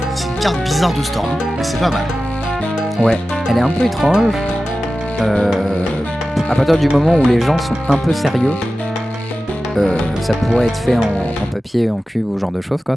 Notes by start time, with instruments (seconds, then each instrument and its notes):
Already playing: fingered electric bass C2, grand piano D#3 D#4 D#5
0.02 trombone C4, cowbell, low agogo, long guiro
0.20 grand piano F3 F4 F5, trombone F4, low agogo
0.36 fingered electric bass A#1, trombone G#4, cowbell, low timbale, short guiro
0.54 grand piano C#4 C#5 C#6, trombone F#4, cowbell, short guiro
0.71 trombone G4, cowbell, low agogo, long guiro
0.89 grand piano G#3 G#4 G#5, trombone A#3
1.06 trombone C#4, cowbell, low agogo, short guiro
1.22 fingered electric bass D#2, grand piano C#4 C#5 C#6, trombone F4, low agogo, short guiro
1.40 grand piano A#3 A#4 A#5, trombone G4, cowbell, low agogo, long guiro
1.57 grand piano C#3 C#4 C#5, trombone E4
1.74 fingered electric bass G#1, trombone D#4, cowbell, low timbale, low agogo, short guiro
1.90 grand piano D#3 D#4 D#5, trombone D4, cowbell, low agogo, short guiro
2.09 grand piano C3 C4 C5, trombone C4, cowbell, low agogo, long guiro
2.43 grand piano F3 F4 F5, trombone F4, cowbell, low agogo, short guiro
2.60 fingered electric bass G#2, grand piano D#3 D#4 D#5, trombone D#4, short guiro
2.78 cowbell, low agogo, long guiro
2.94 grand piano F3 F4 F5, low agogo
3.11 fingered electric bass F2, cowbell, low timbale, short guiro
3.29 grand piano C4 C5 C6, trombone D4, cowbell, short guiro
3.45 trombone C4, cowbell, low agogo, long guiro
3.62 trombone D#3, grand piano F3 F4 F5
3.80 trombone G3, cowbell, low agogo, short guiro
3.97 fingered electric bass A#1, grand piano D4 D5 D6, trombone D4, low agogo, short guiro
4.14 grand piano G#3 G#4 G#5, cowbell, low agogo, long guiro
4.33 grand piano D3 D4 D5, trombone G3
4.48 fingered electric bass A#1, cowbell, low timbale, low agogo, short guiro
4.66 grand piano F3 F4 F5, trombone A3, cowbell, low agogo, short guiro
4.83 grand piano D3 D4, high bongo, high timbale, long guiro
5.01 high timbale
5.18 grand piano F3 F4, high bongo, high timbale, short guiro
5.35 fingered electric bass F2, trombone A#3, grand piano A#3 A4, short guiro
5.53 high bongo, high timbale, long guiro
5.70 grand piano F3 F4
5.87 fingered electric bass D2, high bongo, low bongo, high timbale, low timbale, short guiro
6.04 grand piano D4 D5, trombone D4, short guiro
6.21 high bongo, high timbale, long guiro
6.37 grand piano G#3 G#4, high bongo, high timbale
6.55 grand piano D4 D5, high bongo, short guiro
6.72 fingered electric bass G1, grand piano F3 F4, high bongo, high timbale, short guiro
6.89 high bongo, high timbale, long guiro
7.07 grand piano D3 D4, trombone C4
7.24 fingered electric bass C2, grand piano F3 F4, trombone B3, high bongo, low bongo, high timbale, short guiro
7.40 trombone C4, high bongo, high timbale, short guiro
7.58 grand piano D#3 D#4, high bongo, high timbale, long guiro
7.75 trombone C4, high timbale
7.92 grand piano G3 G4, high bongo, high timbale, short guiro
8.09 fingered electric bass G2, grand piano A#3 A#4, trombone D4, short guiro
8.27 trombone C4, high bongo, high timbale, long guiro
8.44 grand piano G3 G4
8.61 fingered electric bass A2, high bongo, low bongo, high timbale, low timbale, short guiro
8.78 trombone A3, grand piano D#4 D#5, short guiro
8.96 high bongo, high timbale, long guiro
9.13 grand piano A3 A4, high bongo, high timbale
9.30 grand piano D#4 D#5, high bongo, short guiro
9.48 fingered electric bass D2, grand piano F#3 F#4, trombone G#3, high bongo, high timbale, short guiro
9.65 trombone G#3, high bongo, high timbale, long guiro
9.82 grand piano D3 D4, trombone F#3
9.98 fingered electric bass G1, grand piano F#3 F#4, high bongo, low bongo, low timbale, short guiro
10.16 trombone A3, high bongo, low timbale, short guiro
10.33 grand piano D3 D4, high bongo, high timbale, long guiro
10.52 high timbale
10.68 grand piano F3 F4, high bongo, high timbale, short guiro
10.85 fingered electric bass D2, grand piano G3 G4, trombone A#3, short guiro
11.02 high bongo, high timbale, long guiro
11.19 grand piano F3 F4
11.36 fingered electric bass C2, high bongo, low bongo, high timbale, short guiro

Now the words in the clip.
C'est une carte bizarre de Storm, mais c'est pas mal. Ouais, elle est un peu étrange. Euh, à partir du moment où les gens sont un peu sérieux, euh, ça pourrait être fait en, papier, en cube ou ce genre de choses, quoi.